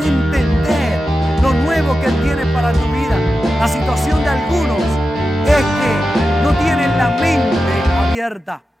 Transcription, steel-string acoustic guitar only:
X:1
M:4/4
L:1/8
Q:1/4=88
K:Gm
V:1 name="Steel-string acoustic guitar"
[E,G,B,EG] [B,EG] [G,B,EG] [B,EG] [E,G,B,EG] [B,EG] [G,B,EG] [B,EG] | [D,A,D^FA] [DFA] [A,DFA] [DFA] [D,A,DFA] [DFA] [A,DFA] [DFA] | [G,,D,F,B,DG] [F,B,DG] [G,,D,F,B,DG] [CFA] [F,CFA] [CFA] [F,CFA] [CFA] |]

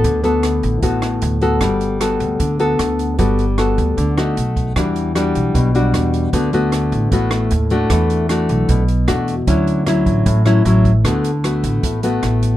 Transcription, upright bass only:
X:1
M:4/4
L:1/8
Q:1/4=153
K:D
V:1 name="Upright bass" clef=bass
D,,3 A,,, A,,,2 D,,2 | G,,,3 D,, D,,2 D,,2 | G,,,3 D,, D,,2 B,,,2 | E,,3 B,,, B,,,2 E,,2 |
D,,3 A,,, A,,,2 _E,,2 | E,,3 B,,, B,,,2 E,,2 | D,,3 A,,, A,,,2 A,,,2 | D,,3 A,,, A,,,2 A,,,2 |]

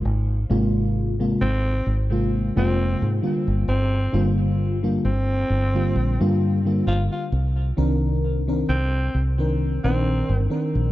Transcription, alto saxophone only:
X:1
M:4/4
L:1/16
Q:"Swing 16ths" 1/4=66
K:Gphr
V:1 name="Alto saxophone"
z6 C2 z3 C2 z3 | C2 z4 C6 z2 F F | z6 C2 z3 C2 z3 |]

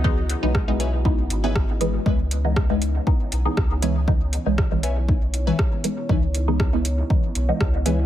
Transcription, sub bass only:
X:1
M:4/4
L:1/16
Q:"Swing 16ths" 1/4=119
K:C#m
V:1 name="Sub bass" clef=bass
C,,2 z B,,,6- B,,, G,,,4- G,,, z | C,,6- C,, z3 B,,, z C,,4- | C,,2 z B,,,8 z4 z | C,,6- C,, z3 B,,, z C,,4 |]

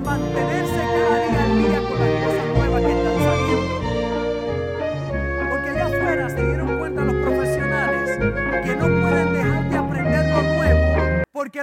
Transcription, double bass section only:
X:1
M:2/4
L:1/8
Q:1/4=97
K:Bb
V:1 name="Double bass section" clef=bass
B,,,2 F,,,2 | B,,,2 B,,,2 | B,,,2 F,,,2 | B,,,2 F,,,2 |
[K:Db] D,,2 A,,,2 | D,,2 D,,2 | D,,2 A,,,2 | F,,,2 F,,,2 |
[K:Cdor] E,,2 E,,2 |]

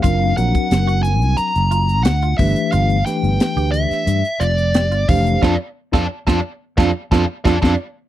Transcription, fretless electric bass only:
X:1
M:4/4
L:1/16
Q:1/4=89
K:F
V:1 name="Fretless electric bass" clef=bass
^F,,,2 ^A,,, z F,,,3 C,, z F,,,3 D,,2 G,,, z | G,,,2 z G,,, z D,,2 z G,, z F,,,3 G,,, F,,,2 | F,, z2 F,, z F,, z2 F,, z F,, z F,, F,, z2 |]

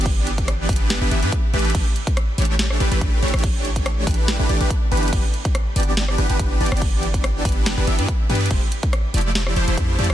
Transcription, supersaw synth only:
X:1
M:4/4
L:1/16
Q:"Swing 16ths" 1/4=142
K:Glyd
V:1 name="Supersaw synth"
[E,B,DGd]6 [E,B,DGB]3 [E,B,DGB] [E,B,DGe] [E,B,DGB] z2 [E,A,DGB]2 | [E,A,DGB] z4 z [E,A,DGc]4 [E,A,DGB] [E,A,DGB] [E,A,DGB]2 [E,A,DGc] [E,A,DGc]- | [E,A,DGc]6 [E,A,DGB]3 [E,A,DGB] [E,A,DGd] [E,A,DGB] z2 [E,B,DGB]2 | [E,B,DGB] z4 z [E,B,DGd]4 [E,B,DGB] [E,B,DGB] [E,B,DGB]2 [E,B,DGd] [E,B,DGd]- |
[E,B,DGd]6 [E,B,DGB]3 [E,B,DGB] [E,B,DGe] [E,B,DGB] z2 [E,B,DGB]2 | [=F,A,EG=c] z4 z [F,A,EGd]4 [F,A,EGc] [F,A,EGc] [F,A,EGc]2 [F,A,EGd] z |]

